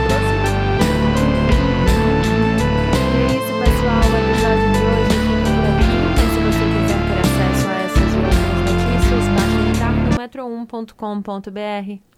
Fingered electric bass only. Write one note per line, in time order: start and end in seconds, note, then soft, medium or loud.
0.08 0.77 G1 medium
0.80 1.48 D1 medium
1.52 1.86 F1 medium
1.87 2.21 D1 medium
2.23 2.57 A1 medium
2.60 2.93 D1 medium
2.95 3.29 C2 medium
3.67 4.00 D1 medium
4.02 4.36 C2 medium
4.38 5.06 G1 medium
5.10 5.77 D1 medium
5.81 6.15 F1 medium
6.17 6.51 D1 medium
6.53 6.86 A1 medium
6.89 7.22 D1 medium
7.26 7.58 C2 medium
7.96 8.30 D1 medium
8.32 9.00 F1 medium
9.03 9.37 G1 medium
9.39 10.17 D1 medium